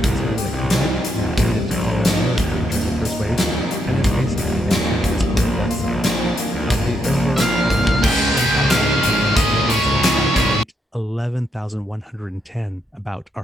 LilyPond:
<<
  \new Staff \with { instrumentName = "Lead electric guitar" } { \time 4/4 \key ees \major \tempo 4 = 90 r1 | r1 | r2. f''4 | g''4 f''4 ees''8 des''4. | }
  \new Staff \with { instrumentName = "Clean electric guitar" } { \time 4/4 \key ees \major c8 g'8 ees'8 c'8 g8 c'8 ees'8 ees,8 | ees,8 ees'8 bes8 g8 ees8 g8 bes8 g8 | bes,8 f'8 d'8 bes8 f8 bes8 d'8 bes8 | r1 | }
  \new Staff \with { instrumentName = "Distorted electric guitar" } { \clef bass \time 4/4 \key ees \major r1 | r1 | r1 | <des aes des'>8 <des aes des'>8 <des aes des'>8 <des aes des'>8 <des aes des'>8 <des aes des'>8 <des aes des'>8 <des aes des'>8 | }
  \new Staff \with { instrumentName = "Distorted electric guitar" } { \clef bass \time 4/4 \key ees \major r1 | r1 | r1 | <des aes des'>8 <des aes des'>8 <des aes des'>8 <des aes des'>8 <des aes des'>8 <des aes des'>8 <des aes des'>8 <des aes des'>8 | }
  \new Staff \with { instrumentName = "Picked electric bass" } { \clef bass \time 4/4 \key ees \major c,8 r16 c,16 c,8 r16 ees,,16 bes,,16 r16 bes,,4 ees,,8~ | ees,,8. ees,,16 ees,,8 r16 g,,16 c,16 r16 ees,,4. | bes,,8 r16 bes,,16 bes,,8 r16 d,16 g,,16 r16 bes,,8 bes,,8 c,8 | des,8 r16 des,8. aes,,8 aes,,8 r16 des,8. c,16 r16 | }
  \new DrumStaff \with { instrumentName = "Drums" } \drummode { \time 4/4 <hh bd>8 hh8 <hh sn>8 hh8 <hh bd>8 hh8 <hh sn>8 <hh bd>8 | hh8 hh8 <hh sn>8 hh8 <hh bd>8 hh8 <hh sn>8 <hh bd>16 bd16 | <hh bd>8 hh8 <hh sn>8 hh8 <hh bd>8 hh8 <hh sn>8 <hh bd>16 bd16 | <cymc bd>8 hh8 <hh sn>8 hh8 <hh bd>8 hh8 <hh sn>8 <hh bd>8 | }
>>